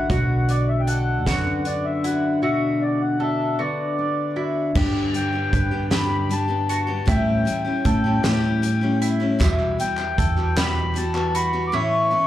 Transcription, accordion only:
0.00 0.52 F#5 medium
0.50 0.70 D5 medium
0.68 0.81 E5 medium
0.80 0.88 G5 medium
0.87 1.68 F#5 medium
1.66 1.86 D5 medium
1.84 2.05 E5 medium
2.05 2.41 F#5 medium
2.43 2.83 E5 medium
2.82 3.02 D5 medium
3.02 3.22 F#5 medium
3.21 3.61 E5 medium
3.59 4.43 D5 medium
5.15 5.89 G5 medium
5.93 6.33 B5 medium
6.32 6.68 A5 medium
6.70 7.10 A5 medium
7.09 8.99 G5 medium
9.80 10.60 G5 medium
10.57 10.97 B5 loud
10.97 11.27 A5 medium
11.28 11.35 A5 medium
11.36 11.65 B5 medium
11.68 11.74 D6 medium
11.74 12.27 C#6 loud

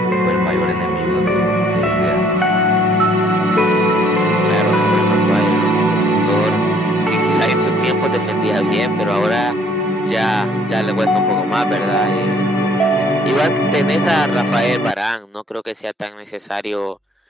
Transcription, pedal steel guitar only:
0.00 0.12 B4 medium
0.12 1.30 C5 medium
1.27 1.86 D5 medium
1.83 2.43 E5 medium
2.42 3.60 F#5 medium
3.58 4.16 B4 medium
4.16 4.73 C5 medium
4.73 7.10 B4 medium
7.07 8.74 A4 medium

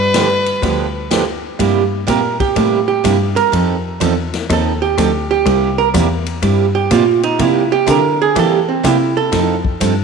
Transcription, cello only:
0.00 0.43 G2 medium
0.63 1.40 D2 medium
1.59 2.06 G2 medium
2.08 2.55 A#2 medium
2.56 3.03 A2 medium
3.05 3.35 G2 medium
3.37 3.52 G2 soft
3.53 4.00 F2 medium
4.01 4.31 E2 medium
4.34 4.49 E2 soft
4.50 4.97 D#2 medium
4.98 5.45 D2 medium
5.46 5.93 C2 medium
5.94 6.41 E2 medium
6.43 6.90 G2 medium
6.91 7.38 A#2 medium
7.39 7.86 C3 medium
7.88 8.35 D3 medium
8.36 8.83 E3 medium
8.84 9.31 C3 medium
9.33 9.80 F2 medium
9.81 10.04 G2 medium

